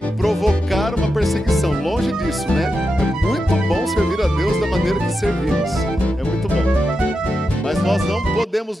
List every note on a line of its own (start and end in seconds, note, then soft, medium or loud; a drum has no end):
0.00 0.20 A2 medium
0.20 0.46 F2 medium
0.20 0.40 D3 medium
0.20 0.40 F3 medium
0.20 0.41 B3 medium
0.20 0.41 D4 medium
0.20 0.41 G4 medium
0.47 0.71 E2 medium
0.47 0.57 D3 medium
0.47 0.58 F3 medium
0.47 0.57 B3 medium
0.47 0.58 D4 loud
0.47 0.58 G4 loud
0.62 0.73 B3 medium
0.62 0.72 D4 medium
0.62 0.72 G4 medium
0.72 0.85 C2 medium
0.72 0.90 C3 medium
0.72 0.91 E3 medium
0.72 0.91 G3 medium
0.72 0.91 C4 medium
0.72 0.91 E4 medium
0.72 0.91 A4 medium
0.86 muted upright bass stroke soft
0.96 1.20 D2 medium
0.96 1.07 C3 medium
0.96 1.07 E3 medium
0.96 1.07 G3 medium
0.96 1.07 C4 medium
0.96 1.07 E4 loud
0.96 1.07 A4 loud
1.20 1.46 E2 medium
1.20 1.40 C3 medium
1.20 1.40 E3 medium
1.20 1.40 G3 medium
1.20 1.41 C4 medium
1.20 1.41 E4 medium
1.20 1.41 A4 medium
1.46 1.70 D2 medium
1.46 1.58 C3 medium
1.46 1.58 E3 loud
1.46 1.58 G3 medium
1.46 1.58 C4 loud
1.46 1.58 E4 medium
1.46 1.58 A4 medium
1.46 1.71 C5 medium
1.62 1.72 G3 soft
1.62 1.73 C4 medium
1.62 1.72 E4 medium
1.62 1.72 A4 medium
1.70 1.95 C2 medium
1.70 1.91 C3 medium
1.70 1.91 G3 medium
1.70 1.91 B3 medium
1.70 1.91 E4 medium
1.70 1.80 E5 medium
1.74 1.92 G4 medium
1.96 2.21 G1 medium
1.96 2.08 C3 medium
1.96 2.08 G3 medium
1.96 2.08 B3 medium
1.96 2.08 E4 medium
1.96 2.08 G4 medium
2.11 2.22 D#5 medium
2.22 2.46 B1 medium
2.22 2.41 C3 medium
2.22 2.42 G3 medium
2.22 2.42 B3 medium
2.22 2.42 E4 medium
2.22 2.42 G4 medium
2.22 2.37 E5 medium
2.38 2.48 G5 medium
2.48 2.71 D2 medium
2.48 2.58 C3 medium
2.48 2.59 G3 medium
2.48 2.59 B3 medium
2.48 2.59 E4 medium
2.48 2.59 G4 loud
2.48 2.62 A5 medium
2.63 2.74 B3 soft
2.63 2.73 E4 medium
2.63 2.73 G4 medium
2.63 2.73 F#5 medium
2.72 2.97 C2 medium
2.72 2.91 C3 medium
2.72 2.92 E3 medium
2.72 2.92 G3 medium
2.72 2.92 C4 medium
2.72 2.92 E4 medium
2.72 2.92 A4 medium
2.72 2.88 G5 loud
2.88 2.98 F5 medium
2.98 3.21 C3 medium
2.98 3.08 C3 medium
2.98 3.09 E3 medium
2.98 3.09 G3 medium
2.98 3.09 C4 medium
2.98 3.09 E4 medium
2.98 3.09 A4 medium
2.98 3.12 G5 medium
3.14 3.23 B5 medium
3.21 3.46 A2 medium
3.21 3.41 C3 medium
3.21 3.41 E3 medium
3.21 3.41 G3 medium
3.21 3.42 C4 medium
3.21 3.41 E4 medium
3.21 3.42 A4 medium
3.21 3.38 C6 loud
3.38 3.48 E5 medium
3.46 3.71 G2 medium
3.46 3.59 C3 medium
3.46 3.58 E3 medium
3.46 3.59 G3 medium
3.46 3.59 C4 medium
3.46 3.59 E4 medium
3.46 3.59 A4 medium
3.46 3.62 G5 medium
3.60 3.73 A4 medium
3.60 3.72 B5 loud
3.64 3.73 G3 medium
3.64 3.74 C4 medium
3.64 3.74 E4 medium
3.72 3.96 F2 medium
3.72 3.92 F3 medium
3.72 3.92 C4 medium
3.72 3.92 E4 medium
3.72 3.92 A4 medium
3.72 3.86 A5 medium
3.86 3.97 B5 medium
3.96 4.21 E2 medium
3.96 4.08 F3 medium
3.96 4.08 C4 medium
3.96 4.08 E4 medium
3.96 4.08 A4 medium
3.96 4.11 C6 medium
4.11 4.22 C#6 loud
4.22 4.47 D2 medium
4.22 4.41 F3 medium
4.22 4.42 C4 medium
4.22 4.42 E4 medium
4.22 4.42 A4 medium
4.22 4.36 D6 medium
4.36 4.47 B5 medium
4.47 4.72 C2 medium
4.47 4.58 F3 medium
4.47 4.59 C4 medium
4.47 4.59 E4 medium
4.47 4.59 A4 medium
4.47 4.61 C6 loud
4.63 4.74 C4 soft
4.63 4.74 E4 medium
4.63 4.73 A4 medium
4.63 4.73 A#5 medium
4.72 4.96 G1 medium
4.72 4.92 D3 medium
4.72 4.93 F3 medium
4.72 4.92 B3 medium
4.72 4.93 D4 medium
4.72 4.93 G4 medium
4.72 4.82 B5 medium
4.82 4.90 C6 medium
4.91 4.99 B5 medium
4.96 5.22 A1 medium
4.96 5.13 A5 medium
5.01 5.10 D3 medium
5.01 5.10 F3 medium
5.01 5.10 B3 medium
5.01 5.10 D4 medium
5.01 5.10 G4 medium
5.14 5.24 G5 medium
5.23 5.47 B1 medium
5.23 5.43 D3 medium
5.23 5.43 F3 medium
5.23 5.43 B3 medium
5.23 5.43 D4 medium
5.23 5.43 G4 medium
5.23 5.38 F5 medium
5.38 5.49 A4 medium
5.47 5.72 G1 medium
5.47 5.60 D3 medium
5.47 5.60 F3 medium
5.47 5.60 B3 medium
5.47 5.60 D4 medium
5.47 5.63 D5 medium
5.52 5.61 G4 loud
5.64 5.75 B3 soft
5.64 5.75 D4 medium
5.64 5.74 G4 medium
5.64 5.74 F5 loud
5.72 5.86 C2 medium
5.72 5.93 C3 medium
5.72 5.88 E5 medium
5.76 5.93 E3 medium
5.76 5.93 G3 medium
5.76 5.93 C4 medium
5.76 5.94 E4 medium
5.76 5.94 A4 medium
5.86 5.95 G5 loud
5.86 muted upright bass stroke soft
5.97 6.23 B1 medium
5.97 6.09 C3 medium
5.97 6.10 E3 medium
5.97 6.10 G3 medium
5.97 6.10 C4 medium
5.97 6.10 E4 medium
6.01 6.10 A4 medium
6.23 6.47 A1 medium
6.23 6.42 C3 medium
6.23 6.43 E3 medium
6.23 6.43 G3 medium
6.23 6.43 C4 medium
6.23 6.42 E4 medium
6.23 6.43 A4 medium
6.48 6.73 C2 medium
6.48 6.60 C3 medium
6.48 6.60 E3 medium
6.48 6.60 G3 medium
6.48 6.60 C4 medium
6.48 6.60 E4 loud
6.48 6.60 A4 medium
6.48 6.64 E5 medium
6.63 6.75 G3 medium
6.63 6.75 C4 medium
6.63 6.74 E4 medium
6.63 6.74 A4 medium
6.63 6.75 C#5 medium
6.74 6.98 D2 medium
6.74 6.93 D3 medium
6.74 6.93 A3 medium
6.74 6.93 C4 medium
6.74 6.93 F#4 medium
6.74 6.93 A4 medium
6.74 6.88 D5 medium
6.88 6.99 E5 loud
6.99 7.23 E2 loud
6.99 7.10 D3 medium
6.99 7.11 A3 medium
6.99 7.11 C4 medium
6.99 7.11 F#4 medium
6.99 7.11 A4 medium
6.99 7.13 F#5 medium
7.14 7.47 E5 medium
7.24 7.47 F#2 medium
7.24 7.43 D3 medium
7.24 7.43 A3 medium
7.24 7.44 C4 medium
7.24 7.44 F#4 medium
7.24 7.44 A4 medium
7.48 7.72 A2 medium
7.48 7.60 D3 medium
7.48 7.60 A3 loud
7.48 7.60 C4 loud
7.48 7.61 F#4 medium
7.48 7.60 A4 loud
7.64 7.75 C4 soft
7.64 7.75 F#4 medium
7.64 7.74 A4 medium
7.73 7.98 G2 medium
7.73 7.93 D3 medium
7.73 7.93 F3 medium
7.73 7.93 B3 medium
7.73 7.93 D4 medium
7.73 7.94 G4 medium
7.73 7.83 D5 medium
7.84 7.92 F5 medium
7.94 8.01 A5 medium
7.99 8.23 F2 loud
7.99 8.10 D3 medium
7.99 8.11 F3 medium
7.99 8.11 B3 medium
7.99 8.11 D4 loud
7.99 8.11 G4 medium
7.99 8.13 D6 loud
8.15 8.25 C6 loud
8.24 8.44 E2 medium
8.24 8.43 D3 medium
8.24 8.43 F3 medium
8.24 8.44 B3 medium
8.24 8.44 D4 medium
8.24 8.44 G4 medium
8.24 8.39 B5 medium
8.38 8.44 C6 loud